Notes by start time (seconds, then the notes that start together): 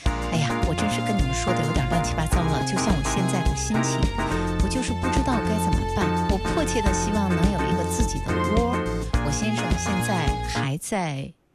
0.06 A#1 A#2 G#3 D4 F4 A#4 F5, kick, crash, shaker
0.22 snare, closed hi-hat, shaker
0.34 A#2, closed hi-hat, muted conga
0.50 A#2 G#3 D4 A#4, closed hi-hat, shaker
0.62 F2, kick, snare, high conga, shaker
0.78 A#2 G#3 D4 C5, closed hi-hat, shaker
0.91 A#2, open hi-hat
1.06 closed hi-hat, shaker
1.18 A#1, kick, closed hi-hat, muted conga, shaker
1.35 closed hi-hat, shaker
1.47 A#2 G#3 D4 A#4, closed hi-hat
1.63 closed hi-hat, shaker
1.76 G#1, kick, snare, high conga, shaker
1.91 A#2 G#3 D4 A#4, closed hi-hat, high conga, shaker
2.04 A#1, closed hi-hat, shaker
2.20 closed hi-hat, shaker
2.32 C2 C3 G#3 D#4 E4 G#4 A#4 G#5, kick, closed hi-hat, shaker
2.48 snare, closed hi-hat, shaker
2.61 C3, closed hi-hat, muted conga
2.76 C3 G#3 D#4 E4 A#4, closed hi-hat, shaker
2.88 G#1, kick, snare, high conga, shaker
3.05 C3 G#3 D#4 E4 A#4, closed hi-hat, shaker
3.17 C3, open hi-hat, low conga
3.33 closed hi-hat, shaker
3.45 C2, kick, closed hi-hat, muted conga, shaker
3.61 closed hi-hat, shaker
3.74 C3 G#3 D#4 E4 A#4 A#5, closed hi-hat, muted conga
3.90 closed hi-hat, shaker
4.03 F#1, kick, snare, high conga, shaker
4.18 C3 G#3 D#4 E4 A#4, closed hi-hat, high conga, shaker
4.30 F1 F3 D#4 F#4 A4 A5, closed hi-hat, shaker
4.47 closed hi-hat, shaker
4.60 kick, closed hi-hat, shaker
4.75 snare, closed hi-hat, shaker
4.88 F2, closed hi-hat, muted conga
5.03 F3 D#4 F#4 C5, closed hi-hat, shaker
5.16 C2, kick, snare, high conga, shaker
5.31 F3 D#4 F#4 A4, closed hi-hat, shaker
5.45 F2, open hi-hat
5.60 closed hi-hat, shaker
5.72 F1, kick, closed hi-hat, muted conga, shaker
5.88 closed hi-hat, shaker
6.01 F2 F3 D#4 F#4 A4, closed hi-hat, muted conga
6.17 closed hi-hat, shaker
6.29 F1, kick, snare, high conga, shaker
6.45 F3 D#4 F#4 A4, closed hi-hat, high conga, shaker
6.57 F#1, closed hi-hat, shaker
6.74 closed hi-hat, shaker
6.86 F1 F3 D#4 F#4 A4, kick, closed hi-hat, shaker
7.02 snare, closed hi-hat, shaker
7.14 F2, closed hi-hat, muted conga, shaker
7.30 F3 D#4 F#4 A4, closed hi-hat, shaker
7.43 C2, kick, snare, high conga, shaker
7.58 F3 D#4 F#4 A4, closed hi-hat, shaker
7.72 F2, open hi-hat, low conga
7.87 closed hi-hat, shaker
7.99 F1, kick, closed hi-hat, muted conga, shaker
8.16 closed hi-hat, shaker
8.28 F2 F3 D#4 F#4 A4 C5 C6, closed hi-hat, muted conga, shaker
8.44 closed hi-hat, shaker
8.57 F2, kick, snare, high conga, shaker
8.72 F3 D#4 F#4 A4, closed hi-hat, high conga, shaker
8.86 A1, open hi-hat
9.01 closed hi-hat, shaker
9.13 A#1 A#2 A#3 D4 G#4 G#5, kick, closed hi-hat, shaker
9.30 snare, closed hi-hat, shaker
9.42 A#2, closed hi-hat, muted conga
9.58 A#2 A#3 D4 G#4, closed hi-hat, shaker
9.70 F2, kick, snare, high conga, shaker
9.86 A#2 A#3 D4 G#4, closed hi-hat, shaker
9.99 A#2, open hi-hat
10.15 closed hi-hat, shaker
10.27 A#1, kick, closed hi-hat, muted conga, shaker
10.44 closed hi-hat, shaker
10.55 A#2 A#3 D4 G#4, closed hi-hat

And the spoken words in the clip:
哎呀，我真是跟你们说的有点乱七八糟了，就像我现在的心情，我就是不知道该怎么办。我迫切的希望能有一个自己的窝。我先生现在还在